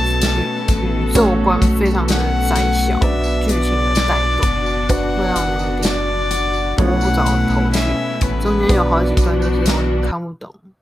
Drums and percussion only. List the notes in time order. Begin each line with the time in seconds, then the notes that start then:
0.22 snare, closed hi-hat, tambourine
0.68 kick, closed hi-hat, tambourine
1.15 kick, closed hi-hat, tambourine
1.62 kick, closed hi-hat, tambourine
1.85 tambourine
2.08 snare, closed hi-hat, tambourine
2.55 snare, closed hi-hat, tambourine
2.77 tambourine
3.02 kick, closed hi-hat
3.24 tambourine
3.48 closed hi-hat, tambourine
3.95 snare, closed hi-hat, tambourine
4.42 kick, closed hi-hat, tambourine
4.66 tambourine
4.89 kick, closed hi-hat, tambourine
5.36 closed hi-hat, tambourine
5.59 tambourine
5.82 snare, closed hi-hat, tambourine
6.31 closed hi-hat, tambourine
6.53 tambourine
6.78 kick, closed hi-hat
7.01 tambourine
7.26 closed hi-hat, tambourine
7.50 tambourine
7.73 snare, closed hi-hat, tambourine
8.21 kick, closed hi-hat, tambourine
8.46 tambourine
8.69 kick, closed hi-hat, tambourine
9.17 kick, closed hi-hat, tambourine
9.42 tambourine
9.66 snare, closed hi-hat, tambourine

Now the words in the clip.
宇宇宙观非常的窄小，剧情的带动会让人有点摸不着头绪，中间有好几段就是完全看不懂